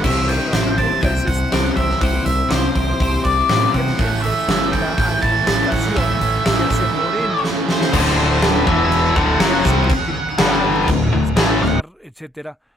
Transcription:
<<
  \new Staff \with { instrumentName = "Lead electric guitar" } { \time 4/4 \key c \lydian \tempo 4 = 122 e''8 g''4 a''8 g''8 fis''4 e''8 | fis''8 e''8 c''4. d''4 fis''8~ | fis''8 e''4 g''4 a''4 fis''8 | e''2. r8 c''8~ |
c''8 c''8 b'8 e''4 fis''4 fis''8~ | fis''4. r2 fis''8 | }
  \new Staff \with { instrumentName = "Clean electric guitar" } { \time 4/4 \key c \lydian <c g c' e' g' c''>4 <c' e' g' c''>8 <c' e' g' c''>8 <c' e' g' c''>4 <c g c' e' g' c''>8 <c' e' g' c''>8 | <c g c' e' g' c''>4 <c' e' g' c''>8 <c' e' g' c''>8 <c' e' g' c''>4 <c g c' e' g' c''>8 <c' e' g' c''>8 | r1 | r1 |
r1 | r1 | }
  \new Staff \with { instrumentName = "Distorted electric guitar" } { \clef bass \time 4/4 \key c \lydian r1 | r1 | <a, e a>8 <a, e a>8 <a, e a>8 <a, e a>8 <a, e a>8 <a, e a>8 <a, e a>8 <a, e a>8 | <a, e a>8 <a, e a>8 <a, e a>8 <a, e a>8 <a, e a>8 <a, e a>8 <a, e a>8 <a, e a>8 |
<d, a, d>4. <e, b, e>4 <d, a, d>8 <fis, cis fis>8 <c g c'>8 | r4 <g, d g>4 <d, a,>8 <d, a,>8 <a, e a>8 <d, a,>8 | }
  \new Staff \with { instrumentName = "Distorted electric guitar" } { \clef bass \time 4/4 \key c \lydian r1 | r1 | r1 | r1 |
<d, a, d>4. <e, b, e>4 <d, a, d>8 <fis, cis fis>8 <c g c'>8 | r4 <g, d g>4 <d, a,>8 <d, a,>8 <a, e a>8 <d, a,>8 | }
  \new Staff \with { instrumentName = "Fingered electric bass" } { \clef bass \time 4/4 \key c \lydian c,4 a,,4 c,8 c,8 c,8 c,8 | c,8 c,8 c,8 c,8 c,8 c,8 a,8 c8 | a,,4 g,,4 a,,8 a,,8 a,,8 a,,8 | a,,8 a,,8 a,,8 a,,8 r2 |
d,,4. e,,4 d,,8 fis,,8 c,8 | r4 g,,4 d,,8 d,,8 a,,8 d,,8 | }
  \new DrumStaff \with { instrumentName = "Drums" } \drummode { \time 4/4 <cymc bd>8 hho8 <hho sn>8 <hho bd>8 <hho bd>8 <hho bd>8 <hho sn>8 <hho bd>16 sn16 | <hho bd>8 hho8 <hho sn>8 <hho bd>8 <hho bd>8 <hho bd>8 <hho sn>8 <hho bd>16 sn16 | <hho bd>8 hho8 <hho sn>8 <hho bd>8 <hho bd>8 <hho bd>8 <hho sn>8 <hho bd>16 sn16 | <hho bd>8 hho8 <hho sn>8 <hho bd>8 r4 sn8 sn16 sn16 |
<cymc bd>4 <cymc sn>8 bd8 cymc8 bd8 <cymc sn>8 <bd sn>8 | <cymc bd>4 <cymc sn>4 <cymc bd>4 <cymc sn>8 sn8 | }
>>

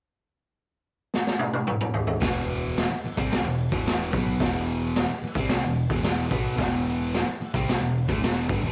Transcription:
<<
  \new Staff \with { instrumentName = "Distorted electric guitar" } { \clef bass \time 4/4 \key e \minor \tempo 4 = 110 r1 | <e, b, e>4~ <e, b, e>16 r8 <c g c'>8 <e, b,>8 <e, b, e>8. <b, fis b>8 | <e, b, e>4~ <e, b, e>16 r8 <c g c'>8 <e, b,>8 <e, b, e>8. <b, fis b>8 | <e, b, e>4~ <e, b, e>16 r8 <c g c'>8 <e, b,>8 <d a>16 <e, b, e>8 <g, d>16 <e, b,>16 | }
  \new Staff \with { instrumentName = "Picked electric bass" } { \clef bass \time 4/4 \key e \minor r1 | e,,4~ e,,16 r8 c,8 e,,8 e,,8. b,,8 | e,,4~ e,,16 r8 c,8 e,,8 e,,8. b,,8 | e,,4~ e,,16 r8 c,8 e,,8 d,16 e,,8 g,,16 e,,16 | }
  \new DrumStaff \with { instrumentName = "Drums" } \drummode { \time 4/4 r4 r4 sn16 sn16 tommh16 tommh16 toml16 toml16 tomfh16 tomfh16 | <hho bd sn>4 <hho sn>8. bd16 <hho sn>8. bd16 <hho sn>8 bd8 | <hho bd sn>4 <hho sn>8. bd16 <hho sn>8. bd16 <hho sn>8 bd8 | <hho bd sn>4 <hho sn>8. bd16 <hho sn>8. bd16 <hho sn>8 bd8 | }
>>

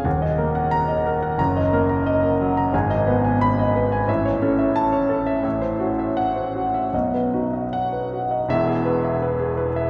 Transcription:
<<
  \new Staff \with { instrumentName = "Grand piano" } { \time 2/4 \key ees \dorian \tempo 4 = 88 << { r4 bes''8 r8 | bes''8 r4. | \key e \major r4 b''8 r8 | r4 a''8 r8 |
r4 fis''8 r8 | r4 fis''8 r8 | e''8 r4. | } \\ { ges''16 ees''16 bes'16 ges''8 ees''16 bes'16 ges''16 | r16 ees''16 bes'16 bes''16 ees''16 bes'16 ges16 bes''16 | gis''16 dis''16 b'16 gis''8 dis''16 b'16 gis''16 | e''16 cis''16 a'16 e''8 cis''16 a'16 e''16 |
e''16 c''16 fis'16 e''8 c''16 fis'16 e''16 | dis''16 b'16 fis'16 dis''8 b'16 fis'16 dis''16 | r16 gis'16 b'16 e''16 b'16 gis'16 b'16 e''16 | } >> }
  \new Staff \with { instrumentName = "Grand piano" } { \clef bass \time 2/4 \key ees \dorian <ees,, ees,>8 bes4 r8 | <ges,, ges,>8 bes4 r8 | \key e \major <gis,, gis,>8 b4 r8 | <a,, a,>8 cis'4 r8 |
<a,, a,>2 | <b,, b,>8 dis'4 r8 | <e,, e,>2 | }
>>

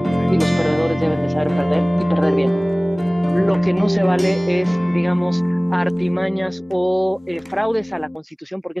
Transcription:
<<
  \new Staff \with { instrumentName = "Steel-string acoustic guitar" } { \time 3/4 \key f \major \tempo 4 = 110 << { f'8 c'16 d'8. f'8 d'4 | f'8 d'4 g'8 d'4 | f'8 d'4 g'8 c'16 d'8. | <f a c' a'>2.~ |
<f a c' a'>2. | } \\ { f,4 f4 f,4 | f,4 f4 f,4 | f,4 f4 f,4 | f,2.~ |
f,2. | } >> }
  \new Staff \with { instrumentName = "Fingered electric bass" } { \clef bass \time 3/4 \key f \major f,,2. | r2. | r2. | r2. |
r2. | }
>>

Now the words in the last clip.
Sí. y los perdedores deben de saber perder y perder bien. Lo que no se vale es, digamos, artimañas o eh, fraudes a la Constitución, porque